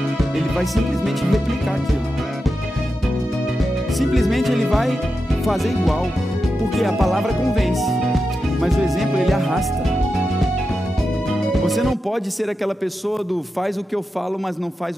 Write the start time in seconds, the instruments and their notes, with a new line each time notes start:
Already playing: fingered electric bass C#3, tine electric piano G#3 B3 C#4 E4 B4, violin section E4 E5
0.07 clean electric guitar B3 E4 G#4 D#5, closed hi-hat
0.19 fingered electric bass C#3, kick, snare, cowbell, high conga
0.35 clean electric guitar B3 E4 G#4 D#5, closed hi-hat, high conga
0.47 fingered electric bass B1, clean electric guitar B3 E4 G#4 D#5, open hi-hat, high conga
0.64 muted clean electric guitar stroke, closed hi-hat
0.75 fingered electric bass C#2, tine electric piano G#3 B3 C#4 E4 B4, clean electric guitar B3 E4 G#4 D#5, kick, closed hi-hat, cowbell, muted conga
0.93 muted clean electric guitar stroke, closed hi-hat
1.05 fingered electric bass C#3, clean electric guitar B3 E4 G#4 D#5, closed hi-hat
1.21 fingered electric bass C#3, clean electric guitar B3 E4 G#4 D#5, closed hi-hat
1.33 fingered electric bass C#2, muted clean electric guitar stroke, kick, snare, cowbell, high conga
1.49 clean electric guitar B3 E4 G#4 D#5, closed hi-hat
1.61 fingered electric bass C#3, clean electric guitar B3 E4 G#4 E5, closed hi-hat, low conga
1.77 muted clean electric guitar stroke, closed hi-hat, low conga
1.89 fingered electric bass C#2, muted clean electric guitar stroke, kick, closed hi-hat, cowbell, muted conga
2.04 muted clean electric guitar stroke, closed hi-hat
2.17 fingered electric bass C#3, clean electric guitar B3 E4 G#4 D#5, closed hi-hat, muted conga
2.33 muted clean electric guitar stroke, closed hi-hat
2.46 fingered electric bass G#1, violin section D#4 D#5, muted clean electric guitar stroke, kick, snare, cowbell, high conga
2.61 clean electric guitar B3 E4 G#4 D#5, closed hi-hat, high conga
2.74 fingered electric bass A#1, clean electric guitar B3 E4 G#4 D#5, open hi-hat, high conga
2.89 muted clean electric guitar stroke, closed hi-hat
3.02 fingered electric bass B1, tine electric piano G#3 B3 D#4 F#4 B4, clean electric guitar D#4 G#4 B4 D#5, violin section D#4 D#5, kick, closed hi-hat, muted conga
3.18 muted clean electric guitar stroke, closed hi-hat
3.31 fingered electric bass B2, vibraphone D#5, muted clean electric guitar stroke, snare, closed hi-hat
3.47 fingered electric bass B2, clean electric guitar D#4 G#4 B4 D#5, vibraphone B4, closed hi-hat
3.60 fingered electric bass B1, vibraphone C#5, muted clean electric guitar stroke, kick, snare, high conga
3.76 clean electric guitar D#4 G#4 B4 D#5, vibraphone B4, closed hi-hat
3.87 fingered electric bass C#2, tine electric piano E3 B3 C#4 E4 G#4, clean electric guitar B3 E4 G#4 D#5, violin section E4 E5, open hi-hat, low conga
4.04 vibraphone F#4, muted clean electric guitar stroke, closed hi-hat
4.16 fingered electric bass C#2, vibraphone G#4, muted clean electric guitar stroke, kick, closed hi-hat, muted conga, low conga
4.32 muted clean electric guitar stroke, closed hi-hat
4.44 fingered electric bass C#3, clean electric guitar B3 E4 G#4 D#5, closed hi-hat, muted conga
4.61 clean electric guitar B3 E4 G#4 D#5, closed hi-hat
4.73 fingered electric bass C#3, muted clean electric guitar stroke, kick, snare, high conga
4.89 clean electric guitar B3 E4 G#4 D#5, closed hi-hat
5.02 fingered electric bass E1, clean electric guitar B3 E4 G#4 D#5, closed hi-hat, high conga
5.17 muted clean electric guitar stroke, closed hi-hat
5.29 fingered electric bass F#1, tine electric piano F#3 B3 C#4 E4 G#4, clean electric guitar E4 G#4 B4 E5, violin section F#4 F#5, kick, closed hi-hat, muted conga
5.46 muted clean electric guitar stroke, closed hi-hat
5.58 fingered electric bass F#2, clean electric guitar E4 G#4 B4 E5, snare, closed hi-hat
5.74 fingered electric bass F#2, clean electric guitar E4 G#4 B4 E5, closed hi-hat
5.87 fingered electric bass F#1, muted clean electric guitar stroke, kick, snare, high conga
6.04 clean electric guitar E4 G#4 B4 E5, closed hi-hat
6.16 fingered electric bass F#2, clean electric guitar E4 G#4 B4 F#5, vibraphone B4, open hi-hat, low conga
6.31 vibraphone G#4, muted clean electric guitar stroke, closed hi-hat, low conga
6.43 fingered electric bass G#1, tine electric piano F#3 B3 E4 F#4 G#4, violin section G#4 G#5, vibraphone B4, muted clean electric guitar stroke, kick, closed hi-hat, muted conga
6.59 muted clean electric guitar stroke, closed hi-hat
6.72 fingered electric bass G#2, clean electric guitar B3 F#4 G#4 D#5, closed hi-hat, muted conga
6.88 vibraphone E5, muted clean electric guitar stroke, closed hi-hat
7.01 fingered electric bass G#2, muted clean electric guitar stroke, kick, snare, high conga
7.16 clean electric guitar B3 F#4 G#4 D#5, closed hi-hat
7.29 fingered electric bass A#1, clean electric guitar B3 F#4 G#4 D#5, vibraphone D#5, closed hi-hat, high conga
7.45 muted clean electric guitar stroke, closed hi-hat
7.57 fingered electric bass B1, tine electric piano F#3 G#3 B3 C#4 G#4, clean electric guitar D#4 G#4 B4 D#5, violin section A#4 A#5, kick, closed hi-hat, muted conga
7.65 tine electric piano D#4
7.73 vibraphone F#5, muted clean electric guitar stroke, closed hi-hat
7.85 fingered electric bass B2, muted clean electric guitar stroke, snare, closed hi-hat
8.01 fingered electric bass B2, clean electric guitar D#4 G#4 B4 D#5, closed hi-hat
8.14 fingered electric bass B1, muted clean electric guitar stroke, kick, snare, high conga
8.30 clean electric guitar D#4 G#4 B4 D#5, closed hi-hat
8.42 fingered electric bass C#2, tine electric piano D#3 B3 C#4 D#4 G#4, clean electric guitar B3 E4 G#4 D#5, violin section G#4 G#5, open hi-hat, low conga
8.48 tine electric piano E3
8.59 muted clean electric guitar stroke, closed hi-hat
8.71 fingered electric bass C#2, vibraphone E5, muted clean electric guitar stroke, kick, closed hi-hat, muted conga, low conga
8.87 vibraphone E5, muted clean electric guitar stroke, closed hi-hat
8.99 fingered electric bass C#3, clean electric guitar B3 E4 G#4 D#5, closed hi-hat, muted conga
9.14 clean electric guitar B3 E4 G#4 D#5, vibraphone C#5, closed hi-hat
9.28 fingered electric bass C#3, vibraphone E5, muted clean electric guitar stroke, kick, snare, high conga
9.43 clean electric guitar B3 E4 G#4 D#5, vibraphone F#5, closed hi-hat
9.56 fingered electric bass E1, clean electric guitar B3 E4 G#4 D#5, closed hi-hat, high conga
9.72 vibraphone E5, muted clean electric guitar stroke, closed hi-hat
9.84 fingered electric bass F#1, tine electric piano F#3 B3 C#4 E4 G#4, clean electric guitar E4 G#4 B4 E5, violin section F#4 F#5, vibraphone F#5, kick, closed hi-hat, muted conga
10.01 vibraphone G#5, muted clean electric guitar stroke, kick, closed hi-hat
10.13 fingered electric bass F#2, clean electric guitar E4 G#4 B4 E5, vibraphone F#5, snare, closed hi-hat
10.29 fingered electric bass F#2, clean electric guitar E4 G#4 B4 E5, closed hi-hat
10.39 fingered electric bass F#1, vibraphone F5 F#5, muted clean electric guitar stroke, kick, snare, high conga
10.57 clean electric guitar E4 G#4 B4 E5, vibraphone G#5, closed hi-hat
10.69 fingered electric bass F#2, clean electric guitar E4 G#4 B4 F#5, vibraphone E5, open hi-hat, low conga
10.86 muted clean electric guitar stroke, closed hi-hat, low conga
10.97 fingered electric bass G#1, tine electric piano F#3 B3 D#4 E4 G#4, violin section B4 B5, vibraphone D#5, muted clean electric guitar stroke, kick, closed hi-hat, muted conga
11.13 muted clean electric guitar stroke, closed hi-hat
11.26 fingered electric bass G#2, clean electric guitar B3 F#4 G#4 D#5, closed hi-hat, muted conga
11.42 vibraphone C#5, muted clean electric guitar stroke, closed hi-hat
11.54 fingered electric bass G#2, muted clean electric guitar stroke, kick, snare, high conga
11.70 clean electric guitar B3 F#4 G#4 D#5, closed hi-hat
11.83 fingered electric bass A#1, clean electric guitar B3 F#4 G#4 D#5, vibraphone B4, open hi-hat, high conga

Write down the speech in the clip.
ele vai simplesmente replicar aquilo. Simplesmente ele vai fazer igual, porque a palavra convence, mas o exemplo ele arrasta. Você não pode ser aquela pessoa do faz o que eu falo, mas não faz